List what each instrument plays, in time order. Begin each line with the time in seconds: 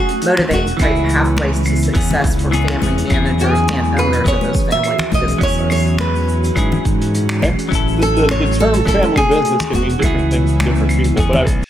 Already playing: analog synth pad A3 C#4 F#4, nylon-string guitar F#4
0.08 closed hi-hat, shaker
0.21 closed hi-hat, shaker
0.37 finger snap, closed hi-hat, low conga, shaker
0.51 fingered electric bass E1, nylon-string guitar F#4, kick, closed hi-hat, high conga, shaker
0.67 closed hi-hat, shaker
0.77 fingered electric bass C#2, analog synth pad C#3 B3 E4, clean electric guitar E3 B3, kick, closed hi-hat, claves, shaker
0.81 clean electric guitar C#4 G#4, nylon-string guitar E4
0.96 shaker
1.09 closed hi-hat, shaker
1.25 shaker
1.37 finger snap, closed hi-hat, high conga, shaker
1.53 shaker
1.66 claves, shaker
1.82 closed hi-hat, shaker
1.94 fingered electric bass E2, clean electric guitar E3 B3 C#4 G#4, kick, closed hi-hat, shaker
2.11 high conga, low conga, shaker
2.23 fingered electric bass C#2, kick, closed hi-hat, shaker
2.39 closed hi-hat, shaker
2.51 clean electric guitar E3 B3 C#4 G#4, closed hi-hat, claves, shaker
2.68 finger snap, closed hi-hat, shaker
2.80 fingered electric bass E2, clean electric guitar E3 B3 C#4 G#4, kick, closed hi-hat, high conga, shaker
2.98 closed hi-hat, shaker
3.07 fingered electric bass E2, analog synth pad E3 C#4 F#4 G#4, clean electric guitar F#3 C#4, kick, closed hi-hat, claves, shaker
3.12 clean electric guitar E4 G#4
3.26 shaker
3.39 nylon-string guitar G#4, closed hi-hat, shaker
3.55 shaker
3.67 finger snap, closed hi-hat, high conga, shaker
3.84 shaker
3.97 nylon-string guitar B4, claves, shaker
4.12 closed hi-hat, shaker
4.24 fingered electric bass E2, clean electric guitar F#3 C#4 E4 G#4, nylon-string guitar C#5, kick, closed hi-hat, shaker
4.41 high conga, shaker
4.55 kick, shaker
4.70 nylon-string guitar E5, closed hi-hat, shaker
4.83 closed hi-hat, claves, shaker
4.99 finger snap, closed hi-hat, low conga, shaker
5.12 fingered electric bass B1, nylon-string guitar D#5, kick, closed hi-hat, high conga, shaker
5.28 closed hi-hat, shaker
5.38 fingered electric bass E2, clean electric guitar F#3 C#4, kick, closed hi-hat, shaker
5.43 clean electric guitar E4 G#4, nylon-string guitar C#5
5.57 shaker
5.70 nylon-string guitar C#5, closed hi-hat, claves, shaker
5.87 shaker
5.98 nylon-string guitar B4, finger snap, closed hi-hat, high conga, shaker
6.15 shaker
6.29 shaker
6.44 closed hi-hat, shaker
6.55 fingered electric bass G#2, clean electric guitar F#3 C#4 E4 G#4, kick, closed hi-hat, claves, shaker
6.72 high conga, low conga, shaker
6.85 fingered electric bass G#2, kick, closed hi-hat, shaker
7.01 closed hi-hat, shaker
7.14 closed hi-hat, shaker
7.29 finger snap, closed hi-hat, shaker
7.42 fingered electric bass B1, kick, closed hi-hat, high conga, claves, shaker
7.58 closed hi-hat, shaker
7.69 fingered electric bass A1, clean electric guitar F#3 C#4, analog synth pad A3, kick, closed hi-hat, shaker
7.73 clean electric guitar E4 A4
7.88 shaker
8.01 nylon-string guitar A4, closed hi-hat, shaker
8.17 shaker
8.29 nylon-string guitar C#5, finger snap, closed hi-hat, high conga, claves, shaker
8.46 shaker
8.59 nylon-string guitar A4, shaker
8.73 closed hi-hat, shaker
8.86 fingered electric bass A1, clean electric guitar F#3 C#4 E4 A4, nylon-string guitar A4, kick, closed hi-hat, shaker
9.03 high conga, shaker
9.16 nylon-string guitar G#4, kick, claves, shaker
9.31 closed hi-hat, shaker
9.45 closed hi-hat, shaker
9.60 finger snap, closed hi-hat, low conga, shaker
9.73 fingered electric bass E1, nylon-string guitar F#4, kick, closed hi-hat, high conga, shaker
9.89 closed hi-hat, shaker
9.99 fingered electric bass C#2, analog synth pad C#3 B3 E4, clean electric guitar E3 B3, kick, closed hi-hat, claves, shaker
10.04 clean electric guitar C#4 G#4, nylon-string guitar E4
10.19 shaker
10.31 closed hi-hat, shaker
10.48 shaker
10.60 finger snap, closed hi-hat, high conga, shaker
10.75 shaker
10.89 closed hi-hat, claves, shaker
11.04 closed hi-hat, shaker
11.17 fingered electric bass E2, clean electric guitar E3 B3 C#4 G#4, kick, closed hi-hat, shaker
11.33 high conga, low conga, shaker
11.47 fingered electric bass B1, kick, closed hi-hat, shaker